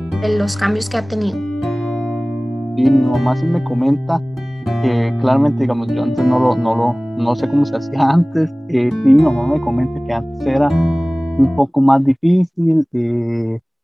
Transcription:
0.00 3.14 G3 medium
0.12 1.59 G2 medium
0.12 1.59 G4 medium
1.33 2.85 D4 soft
1.62 3.09 A#2 medium
1.62 3.10 F4 medium
2.85 3.10 D4 medium
3.14 4.61 C3 medium
3.14 4.35 G4 medium
4.37 4.62 G4 medium
4.66 6.12 A#2 medium
4.66 6.13 G4 medium
5.89 6.13 D4 medium
6.17 9.18 A2 medium
6.17 9.18 E4 medium
7.39 9.15 C#4 soft
8.91 9.15 A3 medium
9.18 10.69 D2 medium
9.18 10.65 F4 medium
10.40 10.65 D4 soft
10.70 11.43 E2 medium
10.70 11.60 E4 medium
11.43 11.60 F2 medium

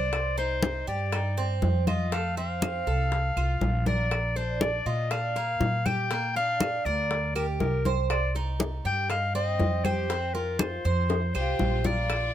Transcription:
0.00 0.81 C2 medium
0.00 0.36 C5 medium
0.00 0.34 D5 medium
0.13 high bongo medium
0.13 high conga soft
0.13 claves medium
0.38 0.86 D#4 medium
0.38 0.84 C5 loud
0.38 high bongo soft
0.38 high conga soft
0.63 high bongo medium
0.63 high conga medium
0.87 1.58 G2 medium
0.87 1.12 G4 medium
0.87 1.57 D5 medium
1.12 1.37 D#4 medium
1.12 high bongo medium
1.12 high conga soft
1.12 claves medium
1.37 1.86 C4 medium
1.37 high bongo soft
1.37 high conga soft
1.62 2.80 F2 medium
1.62 high bongo soft
1.62 low bongo medium
1.62 high conga medium
1.87 2.11 F4 medium
1.87 2.14 D#5 medium
1.87 high bongo soft
1.87 high conga medium
1.87 claves medium
2.12 2.36 A3 medium
2.12 2.37 F5 medium
2.12 high bongo medium
2.12 high conga soft
2.37 2.85 C4 medium
2.37 3.83 F5 loud
2.37 high bongo soft
2.37 high conga soft
2.62 high bongo medium
2.62 high conga medium
2.62 claves medium
2.87 3.33 C2 medium
2.87 3.35 A4 medium
2.87 high conga soft
3.12 high bongo medium
3.12 high conga soft
3.36 3.60 C2 medium
3.36 3.85 F4 medium
3.36 high bongo soft
3.36 high conga soft
3.36 claves medium
3.61 4.79 A#1 medium
3.61 high bongo soft
3.61 low bongo medium
3.61 high conga medium
3.86 4.35 A#4 medium
3.86 4.38 D5 medium
3.86 high bongo soft
3.86 high conga medium
4.11 high bongo medium
4.11 high conga soft
4.11 claves medium
4.36 4.85 D4 medium
4.36 4.63 C5 medium
4.36 high bongo soft
4.36 high conga soft
4.61 4.88 D5 medium
4.61 high bongo medium
4.61 high conga medium
4.86 5.57 A#2 medium
4.86 5.10 F4 medium
4.86 5.13 D#5 medium
5.11 5.35 D4 medium
5.11 5.87 F5 loud
5.11 high bongo medium
5.11 high conga soft
5.11 claves medium
5.36 5.84 A#3 medium
5.36 high bongo soft
5.36 high conga soft
5.60 6.79 A#2 medium
5.60 high bongo soft
5.60 low bongo medium
5.60 high conga medium
5.86 6.10 G4 medium
5.86 6.36 G5 loud
5.86 high bongo soft
5.86 high conga medium
5.86 claves medium
6.11 6.35 A#3 medium
6.11 high bongo medium
6.11 high conga soft
6.35 6.84 D4 medium
6.35 6.87 F5 loud
6.35 high bongo soft
6.35 high conga soft
6.60 high bongo medium
6.60 high conga medium
6.60 claves medium
6.85 7.56 D2 loud
6.85 7.34 A#4 medium
6.85 7.35 D5 loud
6.85 high conga soft
7.11 high bongo medium
7.11 high conga soft
7.35 7.84 G4 medium
7.35 7.46 A#4 medium
7.35 high bongo soft
7.35 high conga soft
7.35 claves medium
7.60 8.78 C2 medium
7.60 7.95 A#4 medium
7.60 high bongo soft
7.60 low bongo medium
7.60 high conga medium
7.85 8.34 C5 medium
7.85 high bongo soft
7.85 high conga medium
8.10 8.33 D5 medium
8.10 high bongo medium
8.10 high conga soft
8.10 claves medium
8.35 8.84 D#4 medium
8.35 high bongo soft
8.35 high conga soft
8.60 high bongo medium
8.60 high conga medium
8.85 9.56 G2 medium
8.85 9.09 G4 medium
8.85 9.09 G5 loud
9.10 9.34 D#4 medium
9.10 9.33 F5 medium
9.10 high bongo medium
9.10 high conga soft
9.10 claves medium
9.35 9.83 C4 medium
9.35 9.86 D#5 loud
9.35 high bongo soft
9.35 high conga soft
9.59 10.78 F2 medium
9.59 high bongo soft
9.59 low bongo medium
9.59 high conga medium
9.85 10.09 G4 medium
9.85 10.36 C5 medium
9.85 high bongo soft
9.85 high conga medium
9.85 claves medium
10.10 10.34 C4 medium
10.10 high bongo medium
10.10 high conga soft
10.34 10.83 F4 medium
10.34 10.61 A#4 medium
10.34 high bongo soft
10.34 high conga soft
10.59 11.34 C5 medium
10.59 high bongo medium
10.59 high conga medium
10.59 claves medium
10.85 11.31 F2 medium
10.85 11.33 C5 medium
10.85 high conga soft
11.09 high bongo medium
11.09 high conga soft
11.34 11.58 C2 medium
11.34 11.82 F4 medium
11.34 11.83 G4 medium
11.34 11.87 C5 medium
11.34 high conga soft
11.34 claves medium
11.59 12.35 A#1 medium
11.59 low bongo medium
11.59 high conga medium
11.85 12.35 F4 medium
11.85 12.09 A#4 medium
11.85 12.35 D5 medium
11.85 low bongo medium
11.85 high conga medium
12.09 high bongo medium
12.09 high conga soft
12.09 claves medium

